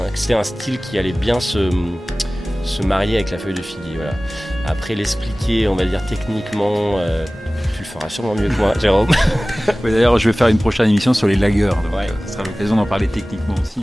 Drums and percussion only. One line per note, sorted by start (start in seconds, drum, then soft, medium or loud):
0.23 closed hi-hat medium
0.60 finger snap loud
0.60 closed hi-hat medium
1.15 kick medium
1.34 closed hi-hat medium
1.71 kick medium
1.71 closed hi-hat medium
2.08 finger snap loud
2.08 closed hi-hat medium
2.45 closed hi-hat medium
2.82 kick loud
2.82 closed hi-hat medium
3.19 closed hi-hat medium
3.56 finger snap loud
3.56 closed hi-hat medium
4.11 kick medium
4.30 closed hi-hat medium
4.68 kick medium
4.68 closed hi-hat medium
5.04 finger snap loud
5.04 closed hi-hat medium
5.41 kick medium
5.41 closed hi-hat medium
5.60 kick medium
5.79 kick loud
5.79 closed hi-hat medium
6.16 closed hi-hat medium
6.53 finger snap loud
6.53 closed hi-hat medium
7.08 kick medium
7.27 closed hi-hat medium
7.64 kick medium
7.64 closed hi-hat medium
8.00 finger snap loud
8.00 closed hi-hat medium
8.38 closed hi-hat medium
8.75 kick loud
8.75 closed hi-hat medium
9.12 closed hi-hat medium
9.49 finger snap loud
9.49 closed hi-hat medium
10.04 kick medium
10.23 closed hi-hat medium
10.60 kick loud
10.60 closed hi-hat medium
10.97 finger snap loud
10.97 closed hi-hat medium
11.34 kick medium
11.34 closed hi-hat medium
11.53 kick medium
11.71 kick medium
11.71 closed hi-hat medium
12.08 closed hi-hat medium
12.45 finger snap loud
12.45 closed hi-hat medium
13.00 kick medium
13.19 closed hi-hat medium
13.57 kick medium
13.57 closed hi-hat medium